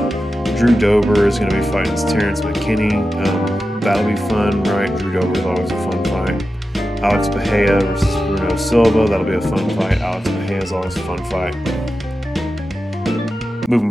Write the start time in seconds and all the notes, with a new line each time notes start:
Already playing: G4
0.11 D2 G#3 C4 F4, kick, ride
0.33 ride
0.45 C2, kick, snare, hi-hat pedal, ride
0.67 F3 B3 D#4, snare, ride
0.80 G1, kick, ride
1.02 F3 B3 D#4, ride
1.15 B1 A#3 B3 F4, kick, snare, hi-hat pedal, ride
1.37 ride
1.50 C2 D#3 A#3 D4 D#4 G4, kick, ride
1.72 ride
1.85 D#2 D4 D#4 A#4, kick, snare, hi-hat pedal, ride
2.07 D#3 A#3 D4, ride
2.20 D2 D4 D#4 A#4, kick, ride
2.42 G#4, ride
2.55 C2 G4, kick, snare, hi-hat pedal, ride
2.66 A#1
2.77 G1 A#4, ride
2.90 E2 B3 D4 G#4, kick, ride
3.12 G4, ride
3.25 G2 E3 B3 D4 G4 B4, kick, snare, hi-hat pedal, ride
3.47 ride
3.60 A2, kick, ride
3.82 G3 C#4 F#4, snare, ride
3.95 F#2 B3 C#4 F4, kick, snare, hi-hat pedal, ride
4.16 ride
4.30 D2 A3 B3 F#4, kick, ride
4.52 ride
4.65 A2 F#4 A4, kick, snare, hi-hat pedal, ride
4.76 F#2
4.87 D2, ride
4.99 F#2 A4, kick, ride
5.03 F#4
5.17 F4
5.21 D3 A3 B3 F#4, ride
5.35 E2 A3 B3 F#4, kick, snare, hi-hat pedal, ride
5.56 ride
5.70 F2 F3 G#3 C4 D#4 F4 G4, kick, ride
5.92 ride
6.05 C2, kick, snare, hi-hat pedal, ride
6.27 F3 G#3 D4, ride
6.40 A#1, kick, ride
6.62 ride
6.75 G#1 G#3 D4 F4, kick, snare, hi-hat pedal, ride
6.97 ride
7.10 G1 D#3 G3 A#3 D4, kick, ride
7.15 G4
7.32 ride
7.41 A1 G#4, kick, snare, hi-hat pedal, ride
7.48 D4 G4 A#4
7.67 D#3 G3 A#3 D4, ride
7.80 A#1 D4 G4, kick, ride
7.84 A#4
8.02 D4 G#4, kick, crash
8.14 D2, hi-hat pedal
8.37 D4 D#4 A#4, ride
8.50 C2, kick, ride
8.72 ride
8.84 D#2 D#3 A#3 D4, kick, snare, hi-hat pedal, ride
8.89 G4
9.07 D#4, ride
9.11 C4 A4
9.19 F2, high tom
9.31 D#2, high tom
9.43 C2, high tom
9.55 A2, snare, hi-hat pedal
9.68 snare
9.79 snare
9.90 A#2, kick, crash
10.13 ride
10.25 G2 F3 A3 D4, kick, snare, hi-hat pedal, ride
10.48 G#4, ride
10.60 F2, kick, ride
10.65 A4
10.83 A#4, ride
10.96 D#2 G4, kick, snare, hi-hat pedal, ride
11.06 D2
11.18 A#1 F4, ride
11.30 D2 F#4, kick, ride
11.52 D#4, ride
11.65 B1 D3 F#3 C4 D#4, kick, snare, hi-hat pedal, ride
11.69 D4
11.87 C#4, ride
12.00 C2 C4, kick, ride
12.22 D4, ride
12.35 D#2 D#4, kick, snare, hi-hat pedal, ride
12.57 C#4, ride
12.70 G2, kick, ride
12.75 D4
12.93 F4, ride
13.05 A2 F3 A#3 D4 A4, kick, snare, hi-hat pedal, ride
13.18 D5
13.28 A#4, ride
13.41 A#2, kick, ride
13.62 F3 A#3, ride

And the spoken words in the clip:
Drew Dober is going to be fighting Terrence McKinney. Um, that'll be fun, right? Drew Dober is always a fun fight. Alex Pereira versus Bruno Silva. That'll be a fun fight. Alex Pereira is always a fun fight. Moving